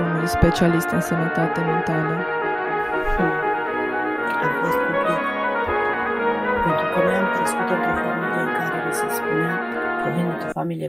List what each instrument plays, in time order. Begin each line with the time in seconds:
Already playing: harpsichord D3 G#3 A#3 F4
0.03 oboe D#4, violin section D#4 D#5
0.15 double bass section D2, cello section D3, harpsichord D3, viola section A#3, violin section F4 F5, oboe F4
0.41 double bass section D2, cello section D3, harpsichord D3, viola section A#3, violin section G#4 G#5, oboe G#4
0.55 violin section F#4 F#5, oboe F#4
0.67 double bass section D2, cello section D3, harpsichord D3, viola section A#3, violin section F4 F5, oboe F4
0.92 double bass section D2, cello section D3, harpsichord D3, viola section A#3, violin section D#4 D#5, oboe D#4
1.04 violin section F4 F5, oboe F4
1.17 double bass section D2, cello section D3, harpsichord D3, viola section A#3, violin section F#4 F#5, oboe F#4
1.42 double bass section D2, cello section D3, harpsichord D3, viola section A#3, violin section G#4 G#5, oboe G#4
1.54 oboe A#4, violin section A#4 A#5
1.64 double bass section D#2, cello section D#3, harpsichord D#3 A#3 D#4, viola section F#4, oboe G#4, violin section G#4 G#5
1.92 double bass section D#2, cello section D#3, harpsichord D#3, viola section F#4, oboe F#4, violin section F#4 F#5
2.04 oboe G#4, violin section G#4 G#5
2.17 double bass section D#2, cello section D#3, harpsichord D#3, viola section F#4, oboe A#4, violin section A#4 A#5
2.42 double bass section D#2, harpsichord D#3, cello section D#3, viola section F#4, oboe G#4, violin section G#4 G#5
2.54 oboe F#4, violin section F#4 F#5
2.66 double bass section D#2, cello section D#3, harpsichord D#3, viola section F#4, oboe G#4, violin section G#4 G#5
2.92 double bass section D#2, harpsichord D#3, cello section D#3, viola section F#4, oboe A#4, violin section A#4 A#5
3.05 oboe G#4, violin section G#4 G#5
3.17 double bass section D#2, harpsichord D#3, cello section D#3, viola section F#4, oboe F#4, violin section F#4 F#5
3.42 double bass section D#2, cello section D#3, harpsichord D#3, viola section F#4, oboe G#4, violin section G#4 G#5
3.55 oboe A#4, violin section A#4 A#5
3.65 double bass section B1, harpsichord B2 B3 D#4, cello section B2, viola section D#4, oboe G#4, violin section G#4 G#5
3.92 oboe F#4, violin section F#4 F#5
4.05 oboe G#4, violin section G#4 G#5
4.17 double bass section A#1, cello section A#2, harpsichord A#2, viola section C#4, oboe A#4, violin section A#4 A#5
4.42 oboe B4, violin section B4 B5
4.55 oboe A#4, violin section A#4 A#5
4.65 double bass section G#1, cello section G#2, harpsichord G#2 B3 F4, oboe B4, violin section B4 B5
4.92 oboe C#5, violin section C#5 C#6
5.05 oboe D#5, violin section D#5 D#6
5.17 double bass section G#2, cello section G#3, harpsichord G#3, viola section B3, oboe C#5, violin section C#5 C#6
5.43 oboe B4, violin section B4 B5
5.55 oboe A#4, violin section A#4 A#5
5.64 cello section A#2, harpsichord A#3 D4 F4, viola section A#3, violin section G#4
5.68 double bass section A#1, harpsichord A#2, oboe G#4, violin section G#5
5.93 violin section F#4 F#5, oboe F#4
6.06 violin section G#4 G#5, oboe G#4
6.18 double bass section G#1, cello section G#2, harpsichord G#2, violin section A#4 A#5, oboe A#4
6.43 violin section B4 B5, oboe B4
6.56 violin section A#4 A#5, oboe A#4
6.65 harpsichord A#3 D#4 F#4, viola section A#3
6.69 double bass section F#1, cello section F#2, harpsichord F#2, violin section D#5 D#6, oboe D#5
6.94 violin section C#5 C#6, oboe C#5
7.07 violin section B4 B5, oboe B4
7.19 cello section D#2, harpsichord D#2, double bass section D#2, violin section A#4 A#5, oboe A#4
7.44 violin section G#4 G#5, oboe G#4
7.57 violin section F#4 F#5, oboe F#4
7.67 double bass section G#1, cello section G#2, harpsichord G#3 B3 F4, violin section F4 F5
7.71 harpsichord G#2, oboe F4
7.95 violin section D#4 D#5, oboe D#4
8.07 violin section F4 F5, oboe F4
8.21 double bass section B1, cello section B2, harpsichord B2, viola section G#3, violin section F#4 F#5, oboe F#4
8.46 oboe G#4, violin section G#4 G#5
8.59 violin section F#4 F#5, oboe F#4
8.68 harpsichord G#3 A#3 D4, oboe F4, violin section F4
8.72 double bass section A#1, harpsichord A#2, cello section A#2, viola section G#3, violin section F5
8.97 violin section G#4 G#5, oboe G#4
9.09 oboe A#4, violin section A#4 A#5
9.22 double bass section A#2, harpsichord A#3, cello section A#3, oboe G#4, violin section G#4 G#5
9.48 oboe F#4, violin section F#4 F#5
9.61 violin section F4 F5, oboe F4
9.72 harpsichord D#2 A#3 D#4, double bass section D#2, cello section D#2, viola section A#3, violin section F4 F5, oboe F4
10.27 double bass section F#1, harpsichord F#2, cello section F#2, violin section D#4 D#5, oboe D#4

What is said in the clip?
unui specialist în sănătate mentală? Hmm. A fost cumplit. Pentru că noi am crescut într-o familie în care ni se spunea, provin dintr-o familie